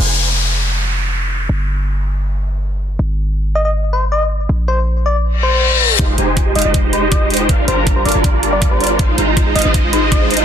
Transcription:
0.00 808-style bass F1, downlifter
1.49 808-style bass G1
2.99 808-style bass G#1
3.55 soft synth lead D#5
3.65 soft synth lead D#5
3.93 soft synth lead C5
4.12 soft synth lead D#5
4.49 808-style bass A#1
4.68 soft synth lead C5
5.06 soft synth lead D5
5.24 reverse cymbal
5.43 soft synth lead C5
5.99 808-style bass F1, supersaw synth G#3 D#4 G4 C5 F5, synth arpeggio sound D#4, kick, closed hi-hat, riser
6.09 synth arpeggio sound F4
6.18 808-style bass F1, supersaw synth G#3 D#4 G4 C5 G#5, synth arpeggio sound G4, closed hi-hat
6.28 synth arpeggio sound D#4
6.37 synth arpeggio sound F4, kick, closed hi-hat
6.46 synth arpeggio sound G4
6.55 808-style bass F1, supersaw synth G#3 D#4 G4 C5 F5, synth arpeggio sound D#4, soft synth lead D#5, closed hi-hat
6.59 closed hi-hat
6.62 808-style bass F1, supersaw synth G#3 D#4 G4 C5 D#5, synth arpeggio sound F4, soft synth lead D#5, closed hi-hat
6.74 synth arpeggio sound D#4, kick, closed hi-hat
6.84 synth arpeggio sound F4
6.93 synth arpeggio sound G4, soft synth lead C5, closed hi-hat
7.03 synth arpeggio sound D#4
7.12 synth arpeggio sound F4, soft synth lead D#5, kick, closed hi-hat
7.21 synth arpeggio sound G4
7.30 synth arpeggio sound D#4, closed hi-hat
7.34 closed hi-hat
7.37 synth arpeggio sound F4, closed hi-hat
7.49 808-style bass G1, supersaw synth G3 D4 F4 A#4 F5, synth arpeggio sound D4, kick, closed hi-hat
7.59 synth arpeggio sound F4
7.68 808-style bass G1, supersaw synth G3 D4 F4 A#4 A#5, synth arpeggio sound G4, soft synth lead C5, closed hi-hat
7.77 synth arpeggio sound D4
7.87 synth arpeggio sound F4, kick, closed hi-hat
7.96 synth arpeggio sound G4, soft synth lead C5
8.05 808-style bass G1, supersaw synth G3 D4 F4 A#4 F5, synth arpeggio sound D4, soft synth lead D5, closed hi-hat
8.09 closed hi-hat
8.12 808-style bass G1, supersaw synth G3 D4 F4 A#4 D5, synth arpeggio sound F4, closed hi-hat
8.24 synth arpeggio sound D4, kick, closed hi-hat
8.34 synth arpeggio sound F4
8.43 synth arpeggio sound G4, closed hi-hat
8.53 synth arpeggio sound D4, soft synth lead D5
8.62 synth arpeggio sound F4, kick, closed hi-hat
8.71 synth arpeggio sound G4, soft synth lead C5
8.80 synth arpeggio sound D4, closed hi-hat
8.84 closed hi-hat
8.87 synth arpeggio sound F4, closed hi-hat
8.99 808-style bass G#1, synth arpeggio sound D#4, supersaw synth D#4 F4 C5 F5, kick, closed hi-hat
9.09 synth arpeggio sound F4
9.18 808-style bass G#1, supersaw synth G#3 D#4 F4 C5 A#5, synth arpeggio sound G#4, closed hi-hat
9.28 synth arpeggio sound D#4
9.37 synth arpeggio sound F4, kick, closed hi-hat
9.46 synth arpeggio sound G#4
9.55 808-style bass G#1, supersaw synth G#3 D#4 F4 C5 F5, synth arpeggio sound D#4, soft synth lead D#5, closed hi-hat
9.59 closed hi-hat
9.62 808-style bass G#1, supersaw synth G#3 D#4 F4 C5 D#5, synth arpeggio sound F4, soft synth lead D#5, closed hi-hat
9.74 synth arpeggio sound D#4, kick, closed hi-hat
9.84 synth arpeggio sound F4
9.93 synth arpeggio sound G#4, soft synth lead C5, closed hi-hat
10.03 synth arpeggio sound D#4
10.12 synth arpeggio sound F4, soft synth lead D#5, kick, closed hi-hat
10.21 synth arpeggio sound G#4
10.31 synth arpeggio sound D#4, closed hi-hat
10.34 closed hi-hat
10.37 synth arpeggio sound F4, closed hi-hat

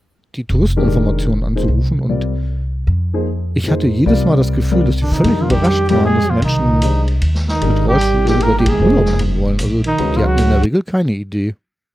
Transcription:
0.49 upright bass F1
0.77 grand piano D#3 G#3 D4 G4 A#4
1.55 grand piano F3 A#3 D#4 G#4 C5
1.68 upright bass C2
2.09 grand piano G3 C4 F4 A#4 D5
2.87 upright bass F2
3.13 grand piano F3 A#3 D#4 G#4 C5
3.67 grand piano F3 A#3 D#4 G#4 C5
4.06 upright bass C2, grand piano G3 C4 F4 A#4 D5
4.71 grand piano G3 C4 F4 A#4 D5
5.01 trombone D3, trumpet D4
5.10 upright bass C3, trombone D#3, trumpet D#4
5.24 upright bass F2, grand piano D#3 G3 D4 G4 A#4, ride
5.40 trombone F3, trumpet F4
5.48 trombone G3, trumpet G4, kick, ride
5.63 hi-hat pedal
5.88 trombone G3, grand piano G3 C4 F4 A#4 D5, trumpet G4, ride
6.01 trombone G#3, trumpet G#4
6.29 trombone F3, trumpet F4
6.42 upright bass C2, trombone D#3, trumpet D#4, ride
6.82 grand piano G#3 D4 G4 C5 D#5, hi-hat pedal, ride
7.08 ride
7.22 upright bass D#2, ride
7.35 snare
7.48 trombone D#3, trumpet D#4, snare
7.61 upright bass G#1, grand piano D#3 G#3 D4 G4 A#4, ride
7.88 trombone G3, trumpet G4
8.01 hi-hat pedal, ride
8.27 grand piano F3 A#3 D#4 G#4 A#4, trombone G3, trumpet G4, snare, ride
8.40 trombone A#3, trumpet A#4, ride
8.57 trombone G3, trumpet G4
8.66 trombone G#3, trumpet G#4, kick, ride
8.79 upright bass F1, grand piano F3 A#3 D#4 G#4 C5
9.06 snare
9.19 ride
9.59 upright bass A#1, hi-hat pedal, ride
9.84 trombone D#3, trumpet D#4, ride
9.98 upright bass C#2, grand piano D#3 G#3 C#4 F#4 B4, ride
10.15 trombone F3, trumpet F4
10.25 trombone F#3, trumpet F#4
10.38 hi-hat pedal, ride

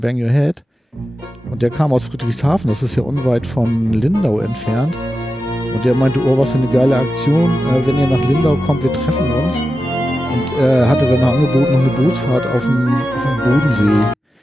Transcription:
0.96 double bass section A#1, cello section A#2
1.21 viola section F4, violin section A#4 C#5
1.46 double bass section F1, cello section F2
1.70 viola section F4, violin section A#4 C#5
1.96 double bass section A#1, cello section A#2
2.20 viola section F4, violin section A#4 C#5
2.44 double bass section F1, cello section F2
2.68 viola section F4, violin section A#4 C#5
2.92 double bass section F1, cello section F2
3.16 viola section F4, violin section A#4 C#5
3.40 double bass section F1, cello section F2
3.65 viola section F4, violin section A#4 C#5
3.90 double bass section F1, cello section F2
4.14 viola section D#4, violin section A4 C5
4.39 double bass section C2, cello section C2, violin section F4
4.65 viola section D#4, violin section A4 C5
4.90 double bass section A#1, cello section A#2, viola section A#3 F4, violin section C#5 A#5
5.15 viola section A#3 F4, violin section A#5
5.40 double bass section A#1, cello section A#2, viola section A#3 F4, violin section A#4 A#5
5.66 viola section A#3 F4, violin section A#5
5.90 double bass section A#1, cello section A#2, viola section A#3 F#4, violin section G#4 A#5
6.14 viola section A#3 F#4, violin section A#5
6.40 double bass section A#1, cello section A#2, viola section A#3 F#4, violin section D#4 A#5
6.65 viola section A#3 F#4, violin section A#5
6.88 double bass section A#1, cello section A#2, viola section A#3 F4, violin section A#4 C#6
7.13 viola section A#3 F4, violin section C#6
7.36 double bass section A#1, cello section A#2, viola section A#3 F4, violin section G#4 C#6
7.61 viola section A#3 F4, violin section C#6
7.85 double bass section F#1, cello section F#2, viola section A#3 F#4, violin section F#4 C#6
8.10 viola section A#3 F#4, violin section C#6
8.34 double bass section F#1, cello section F#2, viola section A#3 F#4, violin section F4 C#6
8.58 viola section A#3 F#4, violin section C#6
8.82 double bass section D#2, cello section D#2, viola section A#3, violin section C5 C6
8.96 viola section C4
9.07 viola section D#4
9.19 viola section F#4, violin section D#5
9.32 viola section D#4
9.44 viola section C4
9.54 viola section A#3, violin section F#5
9.68 viola section C4
9.79 double bass section F1, cello section F2, viola section F3 A3, violin section F5
9.92 viola section A3
10.04 viola section C4
10.16 viola section F4
10.28 viola section C4, violin section A4
10.40 viola section A3
10.54 viola section F3
10.65 viola section A3
10.78 double bass section F#1, cello section F#2, viola section A#3, violin section D#5 D#6
10.92 viola section D#4
11.04 viola section F#4
11.17 viola section A#4
11.29 double bass section F1, cello section F2, viola section F3 C4, violin section C5
11.44 viola section D#4
11.57 viola section F4
11.70 viola section A4
11.82 double bass section A#1, cello section A#2, viola section A#3, violin section C#5 C#6
11.96 viola section C#4
12.09 viola section F4
12.22 viola section A#4
12.34 cello section F3, oboe F4, viola section F4
12.48 viola section C#4
12.60 viola section A#3, cello section A#3, oboe A#4
12.75 viola section C#4
12.86 double bass section A#1, viola section C#4 F4, cello section C#4, oboe C#5, violin section A#5
13.00 viola section A#3 C#4, violin section C#6
13.12 cello section C4, viola section C#4 F4, oboe C5, violin section A#5
13.24 viola section A#3 C#4, violin section C#6
13.37 cello section A#3, viola section C#4 F4, violin section C#4 A#5, oboe A#4
13.50 viola section A#3 C#4, violin section C#6
13.62 viola section C#4 F4, violin section A#5
13.75 viola section A#3 C#4, violin section C#6
13.87 viola section F#3 F#4, cello section G#3, violin section F4 F#5, oboe G#4
14.00 viola section A#3 D#4, violin section A#5

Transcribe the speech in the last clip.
Bang Your Head. Und der kam aus Friedrichshafen, das ist ja unweit von Lindau entfernt. Und der meinte, oh, was für eine geile Aktion, äh, wenn ihr nach Lindau kommt, wir treffen uns. Und äh, hatte dann noch angeboten, noch eine Bootsfahrt auf dem, auf dem Bodensee